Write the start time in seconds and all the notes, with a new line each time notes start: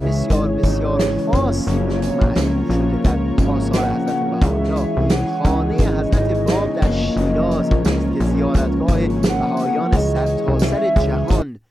Already playing: C#2 C#3 E3 G#3 C#4 G#4 C#5 E5
0.30 G#1 C#5, kick, closed hi-hat, tambourine
0.63 G#1 C#3 E3 G#3 D#4, kick, closed hi-hat, tambourine
0.97 C#3 E3 G#3 D#4, snare, closed hi-hat
1.01 tambourine
1.18 closed hi-hat
1.31 F#1 C#3 F3 A#3 C#4 A#4 C#5, kick, closed hi-hat
1.35 tambourine
1.52 F3 A#3 C#4
1.66 F#1 F#2 C#3 F3 A#3 C#4 C#5, closed hi-hat, tambourine
1.89 snare
2.02 closed hi-hat, tambourine
2.21 A#1, kick
2.35 C#2, snare, closed hi-hat, tambourine
2.69 A#1 C#3 F3 A#3 C#4, closed hi-hat
3.04 C#2, kick, closed hi-hat, tambourine
3.38 G#1 C#3 F3 A#3, kick, closed hi-hat, tambourine
3.42 C#4
3.72 C#3 F3 A#3 C#4, snare, closed hi-hat, tambourine
3.77 F#5
4.06 C#3 F3 A#3 C#4, closed hi-hat, tambourine
4.28 F3 A#3 C#4
4.41 C#2 E3 G#3 C#4 G#4 C#5 E5, kick, closed hi-hat, tambourine
4.64 snare
4.76 closed hi-hat, tambourine
4.97 C2
5.09 F#5, snare, closed hi-hat, tambourine
5.45 C#2 C#3 E3 G#3 D#4, kick, closed hi-hat, tambourine
5.78 G#1 D#5, kick, closed hi-hat, tambourine
6.12 G#1 C#3 E3, kick, closed hi-hat, tambourine
6.17 G#3 D#4
6.34 closed hi-hat
6.47 C#3 E3 G#3 D#4, snare, closed hi-hat, tambourine
6.82 F#1 C#3 F3 A#3 C#4 A#4, kick, tambourine, crash
7.02 F3 A#3 C#4
7.16 F#1 F#2 C#3 F3 A#3 C#4 D#5, closed hi-hat
7.51 closed hi-hat, tambourine
7.71 A#1, kick
7.85 C#2, snare, closed hi-hat, tambourine
8.20 A#1 C#3 F3 A#3 C#4, closed hi-hat
8.54 C#2, kick, closed hi-hat, tambourine
8.88 G#1 C#3 F3 A#3 C#4, kick, closed hi-hat, tambourine
9.10 closed hi-hat
9.23 C#3 F3 A#3 C#4, snare, closed hi-hat, tambourine
9.28 F#5
9.57 C#3 F3 A#3 C#4, closed hi-hat, tambourine
9.79 F3 A#3 C#4
9.93 C#2 E3 G#3 C#4 G#4 D#5, kick, closed hi-hat
10.14 snare
10.26 closed hi-hat, tambourine
10.48 C2
10.59 snare, closed hi-hat, tambourine
10.65 E5
10.94 C#2 C#3 E3 G#3, kick, closed hi-hat
11.28 G#1, kick, closed hi-hat, tambourine
11.35 D#5